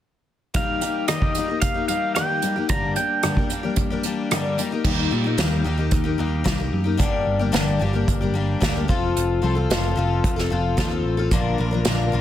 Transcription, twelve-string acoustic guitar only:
0.54 D#3 G3 A#3 D#4 G4
0.81 G3 A#3 D#4 G4
1.08 D#3 G3 A#3 D#4 G4
1.36 G3 A#3 D#4 G4
1.48 A#3 D#4 G4
1.74 A#3 D#4 G4
1.88 G3 A#3 D#4 G4
2.15 D#3 G3 A#3 D#4 G4
2.42 G3 A#3 D#4 G4
2.56 A#3 D#4 G4
2.69 G2 D3 G3 A#3 D4 G4
2.96 G3 A#3 D4 G4
3.23 G2 D3 G3 A#3 D4 G4
3.36 G3 A#3 D4 G4
3.50 G3 A#3 D4 G4
3.63 G3 A#3 D4 G4
3.90 G3 A#3 D4 G4
4.04 G3 A#3 D4 G4
4.31 G2 D3 G3 A#3 D4 G4
4.58 G3 A#3 D#4 G4
4.71 A#3 D#4 G4
4.85 D#3 G3 A#3 D#4 G4
5.11 G3 A#3 D#4 G4
5.24 A#3 D#4 G4
5.38 D#3 G3 A#3 D#4 G4
5.64 G3 A#3 D#4 G4
5.78 A#3 D#4 G4
6.04 A#3 D#4 G4
6.18 G3 A#3 D#4 G4
6.44 D#3 G3 A#3 D#4 G4
6.58 A#3 D#4 G4
6.84 A#3 D#4 G4
6.97 G2 D3 G3 A#3 D4 G4
7.39 G3 A#3 D4 G4
7.52 G2 D3 G3 A#3 D4 G4
7.79 G3 A#3 D4 G4
7.93 G3 A#3 D4 G4
8.21 G3 A#3 D4 G4
8.34 G3 A#3 D4 G4
8.61 G2 D3 G3 A#3 D4 G4
8.75 G3 A#3 D4 G4
8.88 F3 C4 F4 A4
9.42 F3 C4 F4 A4
9.55 C4 F4 A4
9.70 F3 C4 F4 A4
9.96 F3 C4 F4 A4
10.36 C4 F4 A4
10.50 F3 C4 F4 A4
10.77 F3 C4 F4 A4
10.89 C4 F4 A4
11.17 C4 F4 A4
11.31 A#2 D3 F3 A#3 D4 A#4
11.58 F3 A#3 D4 A#4
11.71 F3 A#3 D4 A#4
11.85 A#2 D3 F3 A#3 D4 A#4
12.12 F3 A#3 D4 A#4

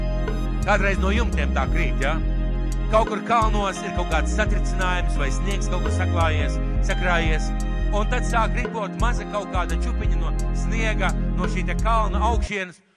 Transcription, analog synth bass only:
Already playing: F1
0.27 F1
0.97 C2
1.32 C2
1.67 F1
3.42 F1
4.11 A#1
4.46 F1
5.86 F2
6.40 G#1
6.55 F1
7.25 F1
9.00 F1
9.69 A#1
10.04 F1
11.44 F1
12.14 C2

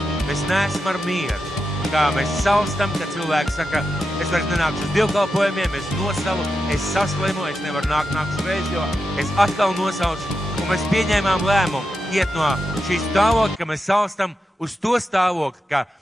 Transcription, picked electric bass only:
Already playing: D#2
0.20 G1
0.47 G1
1.57 G1
1.84 D#2
2.38 G1
2.68 G1
3.73 G1
4.01 D#2
4.55 G1
4.82 G1
5.91 G1
6.19 D#2
6.73 G1
7.00 G1
8.10 G1
8.38 D#2
8.93 G1
9.19 G1
10.30 G1
10.58 D#2
11.12 G1
11.40 G1
12.50 G1
12.78 D#2
13.32 G1

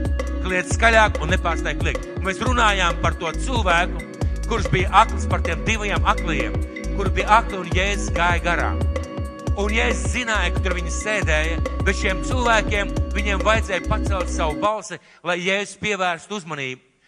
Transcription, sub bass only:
Already playing: B1
0.71 B1
1.07 B1
1.59 F#1
2.46 G#1
3.33 G#1
4.22 G#1
4.58 G#1
5.09 D#2
5.52 F#1
5.97 G#1
6.84 G#1
7.71 G#1
8.08 G#1
8.59 D#2
9.47 B1
10.34 B1
11.22 B1
11.58 B1
12.09 F#1
12.53 F#1
12.97 B1
13.85 B1

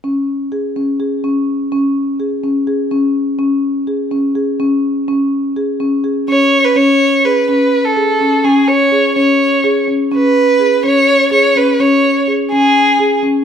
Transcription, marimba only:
0.04 C#4
0.52 G#4
0.76 C#4
1.00 G#4
1.24 C#4
1.72 C#4
2.20 G#4
2.43 C#4
2.67 G#4
2.91 C#4
3.39 C#4
3.87 G#4
4.11 C#4
4.35 G#4
4.60 C#4
5.08 C#4
5.56 G#4
5.80 C#4
6.04 G#4
6.28 C#4
6.76 C#4
7.25 G#4
7.49 C#4
7.96 G#4
8.21 C#4
8.45 C#4
8.92 G#4
9.16 C#4
9.64 G#4
9.88 C#4
10.12 C#4
10.59 G#4
10.84 C#4
11.31 G#4
11.56 C#4
11.80 C#4
12.28 G#4
12.52 C#4
12.99 G#4
13.23 C#4

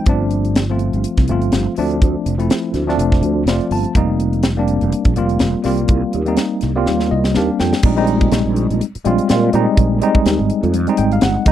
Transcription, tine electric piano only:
0.07 F3 A3 C4 D4
0.70 F3 A3 C4 F4
1.29 F3 A3 C4 F4
1.77 F3 A3 C4 D4
2.38 F3 A3 C4 E4
2.87 F3 A3 C4 D4
3.47 F3 A3 C4 F4 D5
3.72 A5
3.96 G3 A#3 C4 D#4
4.57 G3 A#3 C4 D4
5.16 G3 A#3 C4 F4
5.64 G3 A#3 C4 F4
6.26 G3 A#3 C4 D#4
6.75 G3 A#3 C4 F4
7.11 D#5
7.35 G3 A#3 C4 D4 F5
7.60 G5
7.83 G3 G#3 C4 D#4
7.96 G3 G#3 C4 D#4
9.05 G3 G#3 C4 F4
9.29 G3 G#3 C4 F4
9.53 G3 G#3 C4 D#4
10.01 G3 G#3 C4 D#4
10.87 G3 G#3 C4 D#4
10.98 G5
11.13 F5
11.23 F#5
11.46 E3 G#3 B3 D#4

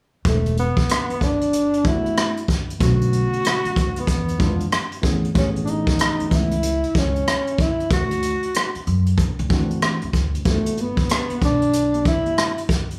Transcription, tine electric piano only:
1.84 G3 A3 B3 D4 F#4
2.79 D3 A3 B3 C#4 F#4
4.38 E3 G#3 B3 D4 F4
5.02 E3 A3 B3 C#4 G#4
5.34 E3 A3 B3 C#4 G4
5.43 G#4
6.29 E3 A3 B3 C#4 E4
9.49 E3 A3 C4 D4 F#4
10.45 G3 A3 B3 D4 F#4

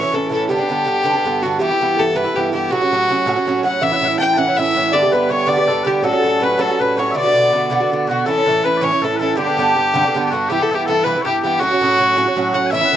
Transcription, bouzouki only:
0.01 E3 C#4 E4
0.11 A2 E3 C#4 E4
0.29 A2 E3 C#4 E4
0.49 G2 D3 B3 D4
0.58 D3 B3 D4
0.69 G2 D3 B3 D4
0.85 G2 D3 B3 D4
1.03 G2 D3 B3 D4
1.13 D3 B3 D4
1.24 G2 D3 B3 D4
1.43 G2 D3 B3 D4
1.60 G2 E3 B3 E4
1.71 E3 B3 E4
1.81 G2 E3 B3 E4
1.98 G2 E3 B3 E4
2.16 G2 E3 B3 E4
2.24 E3 B3 E4
2.35 G2 E3 B3 E4
2.53 G2 E3 B3 E4
2.70 A2 F#3 C#4 F#4
2.81 F#3 C#4 F#4
2.91 A2 F#3 C#4 F#4
3.09 A2 F#3 C#4 F#4
3.26 A2 F#3 C#4 F#4
3.36 F#3 C#4 F#4
3.45 A2 F#3 C#4 F#4
3.63 A2 F#3 C#4 F#4
3.81 A2 E3 C#4 E4
3.91 E3 C#4 E4
4.00 A2 E3 C#4 E4
4.18 A2 E3 C#4 E4
4.36 A2 E3 C#4 E4
4.46 E3 C#4 E4
4.57 A2 E3 C#4 E4
4.74 A2 E3 C#4 E4
4.92 G2 D3 B3 G4
5.02 D3 B3 G4
5.12 G2 D3 B3 G4
5.29 G2 D3 B3 G4
5.46 G2 D3 B3 G4
5.57 D3 B3 G4
5.67 G2 D3 B3 G4
5.85 G2 D3 B3 G4
6.02 A2 F#3 C#4 F#4
6.11 F#3 C#4 F#4
6.23 A2 F#3 C#4 F#4
6.40 A2 F#3 C#4 F#4
6.58 A2 F#3 C#4 F#4
6.68 F#3 C#4 F#4
6.79 A2 F#3 C#4 F#4
6.97 A2 F#3 C#4 F#4
7.14 B2 D3 B3 F#4
7.24 D3 B3 F#4
7.33 B2 D3 B3 F#4
7.52 B2 D3 B3 F#4
7.70 B2 D3 B3 F#4
7.80 D3 B3 F#4
7.90 B2 D3 B3 F#4
8.07 B2 D3 B3 F#4
8.26 A2 E3 C#4 E4
8.36 E3 C#4 E4
8.46 A2 E3 C#4 E4
8.63 A2 E3 C#4 E4
8.81 A2 E3 C#4 E4
8.90 E3 C#4 E4
9.02 A2 E3 C#4 E4
9.20 A2 E3 C#4 E4
9.36 G2 D3 B3 D4
9.46 D3 B3 D4
9.57 G2 D3 B3 D4
9.74 G2 D3 B3 D4
9.94 G2 D3 B3 D4
10.04 D3 B3 D4
10.14 G2 D3 B3 D4
10.31 G2 D3 B3 D4
10.50 G2 E3 B3 E4
10.59 E3 B3 E4
10.69 G2 E3 B3 E4
10.88 G2 E3 B3 E4
11.05 G2 E3 B3 E4
11.16 E3 B3 E4
11.25 G2 E3 B3 E4
11.43 G2 E3 B3 E4
11.60 A2 F#3 C#4 F#4
11.71 F#3 C#4 F#4
11.81 A2 F#3 C#4 F#4
11.98 A2 F#3 C#4 F#4
12.16 A2 F#3 C#4 F#4
12.26 F#3 C#4 F#4
12.36 A2 F#3 C#4 F#4
12.53 A2 F#3 C#4 F#4
12.72 A2 E3 C#4 E4
12.81 E3 C#4 E4
12.91 A2

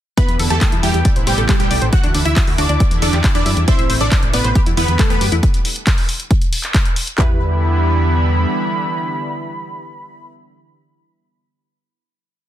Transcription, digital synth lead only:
0.18 B5
0.50 A5
0.83 G5
1.27 G5
1.60 G5
1.93 F#6
2.25 E6
2.58 D6
3.02 D6
3.35 D6
3.68 E6
4.01 D6
4.34 B5
4.77 B5
5.10 B5
7.18 B5

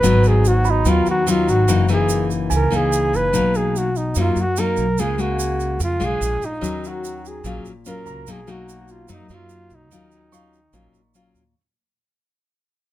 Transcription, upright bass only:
0.02 G#1
0.85 D#2
1.07 D#2
1.48 G#1
1.69 F#1
2.51 C#2
2.73 C#2
3.13 F#1
3.34 B1
4.16 F#2
4.36 F#2
4.77 B1
4.98 C#2
5.80 F2
6.00 B1
6.21 A#1
6.42 A#1
6.62 D#2
7.44 A#1
7.64 A#1
8.06 C#2
8.27 B1
9.09 F#2
9.30 F#2
9.70 B1
9.90 D#2
10.73 A#1
10.93 A#1
11.35 D#2

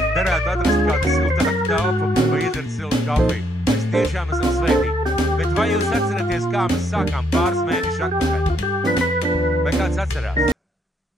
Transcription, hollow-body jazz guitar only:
0.65 G#3 D4 F4
1.04 D#3 A#3 C#4 F#4
2.16 D#3 A#3 C#4 F#4
3.18 F3 D#4 A4 C5
3.93 A#3 D4 A4 C5
4.69 A#3 D4 A4 C5
5.57 F3 C4 D#4 G#4
6.95 D#3 G3 A#3 D4
8.85 F3 B3 D4
9.22 F3 B3 D4
9.73 F3 B3 D4
10.36 D#3 A#3 D4

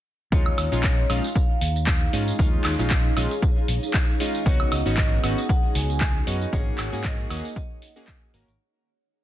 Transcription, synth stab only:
0.32 G#3 C#4 D#4 F4
0.72 G#3 C#4 D#4 F4
1.09 G#3 C#4 D#4 F4
2.13 G#3 C#4 D#4 F4
2.39 G#3 C#4 D#4 F4
2.79 G#3 C#4 D#4 F4
3.16 G#3 C#4 D#4 F4
4.20 G#3 C#4 D#4 F4
4.46 B3 C#4 D#4 F#4
4.85 B3 C#4 D#4 F#4
5.23 B3 C#4 D#4 F#4
6.27 B3 C#4 D#4 F#4
6.53 A#3 C#4 F#4 G#4
6.92 A#3 C#4 F#4 G#4
7.30 A#3 C#4 F#4 G#4
7.96 A#3 C#4 F#4 G#4
8.34 A#3 C#4 F#4 A#4

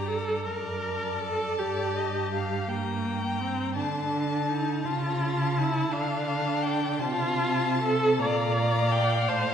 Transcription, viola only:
0.07 A4
0.45 A#4
1.21 A4
1.58 G4
2.68 A#3
3.40 C4
3.77 D4
4.49 D#4
4.85 F4
5.58 E4
5.92 D4
7.01 F4
7.82 A4
8.22 D5
9.28 C5

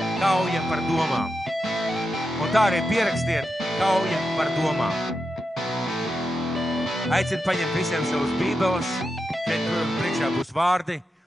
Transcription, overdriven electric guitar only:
Already playing: A2 E3 A3
0.18 E2 B2 E3
0.98 B2 F#3 B3
1.15 E2 B2
1.48 muted overdriven electric guitar stroke
1.64 A2 E3 A3
2.14 E2 B2 E3
2.93 B2 F#3 B3
3.11 E2 B2
3.43 muted overdriven electric guitar stroke
3.60 A2 E3 A3
4.10 E2 B2 E3
4.90 B2 F#3 B3
5.08 E2 B2
5.38 muted overdriven electric guitar stroke
5.57 B2 F#3 B3
5.87 A2 E3 A3
6.06 E2 B2 E3
6.86 B2 F#3 B3
7.04 E2 B2
7.35 muted overdriven electric guitar stroke
7.53 A2 E3 A3
8.01 E2 B2 E3
8.81 B2 F#3 B3
9.00 E2 B2
9.30 muted overdriven electric guitar stroke
9.47 A2 E3 A3
9.97 E2 B2 E3

